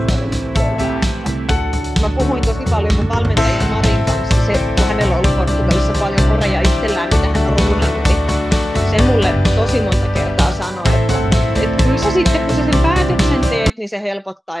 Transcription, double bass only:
0.09 0.52 A1 loud
0.56 1.22 A1 loud
1.25 1.47 C2 medium
1.49 1.93 D2 loud
1.96 2.52 D2 medium
2.66 2.89 E2 loud
2.90 3.12 F#2 medium
3.13 3.35 G1 medium
3.37 3.70 A1 loud
3.72 3.83 G1 medium
3.83 4.27 A1 loud
4.31 4.97 A1 loud
5.01 5.22 B1 medium
5.24 5.57 C2 loud
5.59 5.70 B1 loud
5.71 6.14 C2 loud
6.18 6.85 C2 loud
7.12 7.44 D2 loud
7.46 7.57 C2 loud
7.58 8.02 D2 loud
8.05 8.72 D2 loud
8.75 8.97 F#1 medium
8.98 9.31 G1 loud
9.33 9.44 F#1 medium
9.45 9.89 G1 loud
9.92 10.59 G1 loud
10.85 11.18 A1 loud
11.21 11.32 G1 medium
11.32 11.76 A1 loud
11.79 12.46 A1 loud
12.49 12.71 B1 medium
12.72 13.05 C2 loud
13.08 13.19 B1 loud
13.19 13.63 C2 loud
13.66 13.70 C2 loud

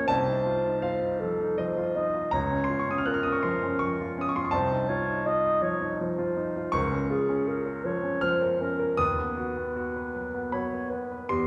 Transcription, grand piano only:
0.00 0.12 F3 soft
0.00 0.12 A#3 soft
0.00 0.11 C#4 soft
0.00 0.11 F4 soft
0.00 0.11 A#5 medium
0.00 0.12 C6 medium
0.08 2.29 C2 medium
0.08 0.83 A5 loud
0.28 0.57 D#4 soft
0.46 0.76 F4 soft
0.65 0.95 D#4 soft
0.82 1.14 F4 soft
0.82 1.58 F5 medium
1.03 1.33 D#4 soft
1.22 1.52 F3 soft
1.40 1.70 D#4 soft
1.58 1.89 F3 soft
1.58 1.96 D#5 medium
1.77 2.07 F4 soft
1.96 2.26 D#4 soft
2.14 2.33 F4 soft
2.31 4.49 C#2 medium
2.31 2.65 A#5 medium
2.52 2.81 C#4 soft
2.64 2.79 C6 medium
2.70 2.99 F4 soft
2.79 2.91 C#6 medium
2.89 3.18 C#4 soft
2.89 2.99 D#6 medium
2.98 3.06 F6 medium
3.06 3.36 F4 soft
3.06 3.14 F#6 medium
3.14 3.23 F6 medium
3.23 3.55 C#4 soft
3.23 3.33 D#6 medium
3.32 3.43 C#6 medium
3.43 3.73 F3 soft
3.43 3.80 C6 medium
3.63 3.92 C#4 soft
3.79 4.10 F3 soft
3.79 4.19 C#6 medium
4.00 4.29 F4 soft
4.18 4.47 C#4 soft
4.18 4.29 D#6 medium
4.29 4.37 C#6 medium
4.36 4.54 F4 soft
4.36 4.45 C6 medium
4.45 4.53 C#6 medium
4.51 6.69 C2 medium
4.51 6.72 A5 medium
4.71 5.00 D#4 soft
4.89 5.18 F4 medium
5.08 5.37 D#4 soft
5.26 5.55 F4 soft
5.44 5.74 D#4 soft
5.62 5.92 F3 soft
5.81 6.11 D#4 soft
6.01 6.30 F3 soft
6.18 6.48 F4 soft
6.36 6.66 D#4 soft
6.56 6.74 F4 soft
6.72 8.94 C#2 medium
6.72 8.21 C#6 loud
6.92 7.21 C#4 soft
7.10 7.39 F4 soft
7.29 7.58 C#4 soft
7.47 7.77 F4 soft
7.66 7.96 A#4 soft
7.85 8.15 F3 soft
8.04 8.34 C#4 soft
8.21 8.53 F3 soft
8.21 8.98 F6 medium
8.42 8.72 A#4 soft
8.61 8.91 C#4 soft
8.79 8.98 A#4 soft
8.97 11.26 D#2 medium
8.97 10.53 D#6 loud
9.19 9.49 B3 soft
9.37 9.69 F#4 soft
9.57 9.88 B3 soft
9.76 10.08 F#4 soft
9.96 10.27 B4 soft
10.15 10.46 F#3 soft
10.34 10.65 B3 soft
10.52 10.84 F#3 soft
10.52 11.29 B5 medium
10.73 11.03 B4 soft
10.92 11.22 B3 soft
11.12 11.30 B4 soft
11.29 11.46 E2 medium
11.29 11.46 C6 medium

